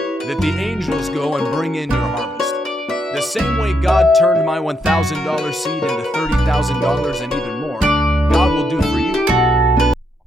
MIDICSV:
0, 0, Header, 1, 5, 480
1, 0, Start_track
1, 0, Key_signature, 2, "minor"
1, 0, Tempo, 497925
1, 376, Time_signature, 3, 2, 24, 8
1, 3262, Tempo, 491400
1, 9662, End_track
2, 0, Start_track
2, 0, Title_t, "Mandolin"
2, 0, Program_c, 0, 25
2, 0, Note_on_c, 0, 73, 68
2, 150, Note_off_c, 0, 73, 0
2, 196, Note_on_c, 0, 71, 65
2, 378, Note_off_c, 0, 71, 0
2, 403, Note_on_c, 0, 70, 75
2, 879, Note_off_c, 0, 70, 0
2, 882, Note_on_c, 0, 73, 61
2, 937, Note_off_c, 0, 73, 0
2, 949, Note_on_c, 0, 73, 40
2, 1016, Note_off_c, 0, 73, 0
2, 1034, Note_on_c, 0, 73, 43
2, 1099, Note_off_c, 0, 73, 0
2, 1117, Note_on_c, 0, 73, 33
2, 1171, Note_off_c, 0, 73, 0
2, 1189, Note_on_c, 0, 73, 38
2, 1239, Note_off_c, 0, 73, 0
2, 1274, Note_on_c, 0, 73, 38
2, 1315, Note_off_c, 0, 73, 0
2, 1333, Note_on_c, 0, 73, 38
2, 1383, Note_off_c, 0, 73, 0
2, 1401, Note_on_c, 0, 73, 37
2, 1461, Note_off_c, 0, 73, 0
2, 1473, Note_on_c, 0, 73, 46
2, 1537, Note_off_c, 0, 73, 0
2, 1858, Note_on_c, 0, 70, 52
2, 2087, Note_off_c, 0, 70, 0
2, 2091, Note_on_c, 0, 71, 55
2, 2149, Note_off_c, 0, 71, 0
2, 2310, Note_on_c, 0, 73, 72
2, 2552, Note_off_c, 0, 73, 0
2, 2556, Note_on_c, 0, 74, 61
2, 2764, Note_off_c, 0, 74, 0
2, 2791, Note_on_c, 0, 76, 65
2, 3033, Note_off_c, 0, 76, 0
2, 3054, Note_on_c, 0, 74, 73
2, 3111, Note_off_c, 0, 74, 0
2, 3268, Note_on_c, 0, 73, 65
2, 3711, Note_off_c, 0, 73, 0
2, 3747, Note_on_c, 0, 76, 70
2, 4442, Note_off_c, 0, 76, 0
2, 4710, Note_on_c, 0, 66, 61
2, 4945, Note_off_c, 0, 66, 0
2, 4986, Note_on_c, 0, 70, 70
2, 5171, Note_off_c, 0, 70, 0
2, 5211, Note_on_c, 0, 71, 82
2, 5437, Note_off_c, 0, 71, 0
2, 5477, Note_on_c, 0, 73, 71
2, 5679, Note_off_c, 0, 73, 0
2, 5707, Note_on_c, 0, 71, 78
2, 5756, Note_off_c, 0, 71, 0
2, 5860, Note_on_c, 0, 71, 44
2, 5922, Note_off_c, 0, 71, 0
2, 5953, Note_on_c, 0, 70, 71
2, 6138, Note_off_c, 0, 70, 0
2, 6192, Note_on_c, 0, 71, 60
2, 6240, Note_off_c, 0, 71, 0
2, 6264, Note_on_c, 0, 71, 42
2, 6315, Note_off_c, 0, 71, 0
2, 6339, Note_on_c, 0, 71, 51
2, 6393, Note_off_c, 0, 71, 0
2, 6418, Note_on_c, 0, 71, 37
2, 6464, Note_off_c, 0, 71, 0
2, 6480, Note_on_c, 0, 71, 44
2, 6525, Note_off_c, 0, 71, 0
2, 6543, Note_on_c, 0, 71, 41
2, 6590, Note_off_c, 0, 71, 0
2, 6616, Note_on_c, 0, 71, 51
2, 6664, Note_off_c, 0, 71, 0
2, 6687, Note_on_c, 0, 71, 37
2, 6744, Note_off_c, 0, 71, 0
2, 6765, Note_on_c, 0, 71, 43
2, 6819, Note_off_c, 0, 71, 0
2, 6830, Note_on_c, 0, 71, 45
2, 6896, Note_off_c, 0, 71, 0
2, 6920, Note_on_c, 0, 71, 47
2, 6968, Note_off_c, 0, 71, 0
2, 6990, Note_on_c, 0, 71, 45
2, 7037, Note_off_c, 0, 71, 0
2, 7098, Note_on_c, 0, 73, 67
2, 7599, Note_off_c, 0, 73, 0
2, 7603, Note_on_c, 0, 74, 83
2, 8048, Note_off_c, 0, 74, 0
2, 8099, Note_on_c, 0, 71, 84
2, 8537, Note_off_c, 0, 71, 0
2, 8575, Note_on_c, 0, 69, 87
2, 8863, Note_off_c, 0, 69, 0
2, 8885, Note_on_c, 0, 67, 80
2, 9028, Note_off_c, 0, 67, 0
2, 9036, Note_on_c, 0, 66, 73
2, 9472, Note_off_c, 0, 66, 0
2, 9526, Note_on_c, 0, 71, 87
2, 9662, Note_off_c, 0, 71, 0
2, 9662, End_track
3, 0, Start_track
3, 0, Title_t, "Nylon-string guitar"
3, 0, Program_c, 1, 24
3, 0, Note_on_c, 1, 64, 44
3, 0, Note_on_c, 1, 67, 32
3, 0, Note_on_c, 1, 71, 37
3, 283, Note_off_c, 1, 64, 0
3, 287, Note_off_c, 1, 67, 0
3, 288, Note_off_c, 1, 71, 0
3, 370, Note_on_c, 1, 54, 41
3, 835, Note_off_c, 1, 54, 0
3, 845, Note_on_c, 1, 61, 36
3, 849, Note_on_c, 1, 66, 32
3, 852, Note_on_c, 1, 70, 36
3, 1236, Note_off_c, 1, 61, 0
3, 1237, Note_off_c, 1, 66, 0
3, 1237, Note_off_c, 1, 70, 0
3, 1344, Note_on_c, 1, 61, 35
3, 1349, Note_on_c, 1, 66, 31
3, 1353, Note_on_c, 1, 70, 38
3, 1731, Note_off_c, 1, 61, 0
3, 1734, Note_off_c, 1, 66, 0
3, 1735, Note_off_c, 1, 70, 0
3, 1823, Note_on_c, 1, 59, 43
3, 2291, Note_off_c, 1, 59, 0
3, 2306, Note_on_c, 1, 66, 36
3, 2311, Note_on_c, 1, 71, 28
3, 2317, Note_on_c, 1, 74, 38
3, 2690, Note_off_c, 1, 66, 0
3, 2692, Note_off_c, 1, 71, 0
3, 2696, Note_off_c, 1, 74, 0
3, 2779, Note_on_c, 1, 66, 39
3, 2783, Note_on_c, 1, 71, 37
3, 2790, Note_on_c, 1, 74, 36
3, 3163, Note_off_c, 1, 66, 0
3, 3166, Note_off_c, 1, 71, 0
3, 3170, Note_off_c, 1, 74, 0
3, 3255, Note_on_c, 1, 61, 41
3, 3724, Note_off_c, 1, 61, 0
3, 3743, Note_on_c, 1, 67, 38
3, 3749, Note_on_c, 1, 76, 39
3, 3750, Note_on_c, 1, 73, 35
3, 4125, Note_off_c, 1, 67, 0
3, 4126, Note_off_c, 1, 73, 0
3, 4127, Note_off_c, 1, 76, 0
3, 4203, Note_on_c, 1, 67, 41
3, 4209, Note_on_c, 1, 73, 35
3, 4212, Note_on_c, 1, 76, 41
3, 4588, Note_off_c, 1, 67, 0
3, 4592, Note_off_c, 1, 73, 0
3, 4592, Note_off_c, 1, 76, 0
3, 4687, Note_on_c, 1, 54, 43
3, 5152, Note_off_c, 1, 54, 0
3, 5155, Note_on_c, 1, 66, 41
3, 5159, Note_on_c, 1, 70, 36
3, 5166, Note_on_c, 1, 73, 36
3, 5547, Note_off_c, 1, 66, 0
3, 5550, Note_off_c, 1, 70, 0
3, 5552, Note_off_c, 1, 73, 0
3, 5640, Note_on_c, 1, 66, 43
3, 5640, Note_on_c, 1, 70, 42
3, 5646, Note_on_c, 1, 73, 47
3, 6030, Note_off_c, 1, 70, 0
3, 6032, Note_off_c, 1, 66, 0
3, 6035, Note_off_c, 1, 73, 0
3, 6119, Note_on_c, 1, 59, 53
3, 6595, Note_off_c, 1, 59, 0
3, 6602, Note_on_c, 1, 66, 34
3, 6605, Note_on_c, 1, 71, 32
3, 6616, Note_on_c, 1, 74, 39
3, 6999, Note_off_c, 1, 66, 0
3, 7000, Note_off_c, 1, 71, 0
3, 7008, Note_off_c, 1, 74, 0
3, 7094, Note_on_c, 1, 66, 34
3, 7101, Note_on_c, 1, 62, 41
3, 7102, Note_on_c, 1, 71, 29
3, 7489, Note_off_c, 1, 66, 0
3, 7492, Note_off_c, 1, 71, 0
3, 7493, Note_off_c, 1, 62, 0
3, 7580, Note_on_c, 1, 50, 50
3, 8056, Note_off_c, 1, 50, 0
3, 8059, Note_on_c, 1, 62, 41
3, 8066, Note_on_c, 1, 64, 40
3, 8068, Note_on_c, 1, 69, 47
3, 8453, Note_off_c, 1, 62, 0
3, 8455, Note_off_c, 1, 64, 0
3, 8457, Note_off_c, 1, 69, 0
3, 8540, Note_on_c, 1, 64, 40
3, 8543, Note_on_c, 1, 62, 47
3, 8550, Note_on_c, 1, 69, 47
3, 8928, Note_off_c, 1, 64, 0
3, 8931, Note_off_c, 1, 62, 0
3, 8932, Note_off_c, 1, 69, 0
3, 9027, Note_on_c, 1, 47, 56
3, 9486, Note_off_c, 1, 47, 0
3, 9495, Note_on_c, 1, 59, 43
3, 9501, Note_on_c, 1, 62, 38
3, 9501, Note_on_c, 1, 66, 55
3, 9662, Note_off_c, 1, 59, 0
3, 9662, Note_off_c, 1, 62, 0
3, 9662, Note_off_c, 1, 66, 0
3, 9662, End_track
4, 0, Start_track
4, 0, Title_t, "Mandolin"
4, 0, Program_c, 2, 25
4, 1837, Note_on_c, 2, 62, 57
4, 3264, Note_on_c, 2, 64, 69
4, 3313, Note_off_c, 2, 62, 0
4, 4653, Note_off_c, 2, 64, 0
4, 4701, Note_on_c, 2, 66, 88
4, 6131, Note_on_c, 2, 62, 63
4, 6183, Note_off_c, 2, 66, 0
4, 7334, Note_off_c, 2, 62, 0
4, 7592, Note_on_c, 2, 62, 79
4, 9012, Note_on_c, 2, 69, 100
4, 9077, Note_off_c, 2, 62, 0
4, 9662, Note_off_c, 2, 69, 0
4, 9662, End_track
5, 0, Start_track
5, 0, Title_t, "Upright bass"
5, 0, Program_c, 3, 32
5, 371, Note_on_c, 3, 30, 72
5, 997, Note_off_c, 3, 30, 0
5, 1829, Note_on_c, 3, 35, 66
5, 2000, Note_off_c, 3, 35, 0
5, 3281, Note_on_c, 3, 37, 67
5, 3896, Note_off_c, 3, 37, 0
5, 4697, Note_on_c, 3, 42, 66
5, 4865, Note_off_c, 3, 42, 0
5, 6136, Note_on_c, 3, 35, 74
5, 6767, Note_off_c, 3, 35, 0
5, 7588, Note_on_c, 3, 38, 82
5, 8217, Note_off_c, 3, 38, 0
5, 8557, Note_on_c, 3, 38, 84
5, 8728, Note_off_c, 3, 38, 0
5, 9033, Note_on_c, 3, 35, 80
5, 9643, Note_off_c, 3, 35, 0
5, 9662, End_track
0, 0, End_of_file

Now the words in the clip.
that the angels go and bring in your harvest. The same way God turned my $1,000 seed into $30,000 and even more, God will do for you.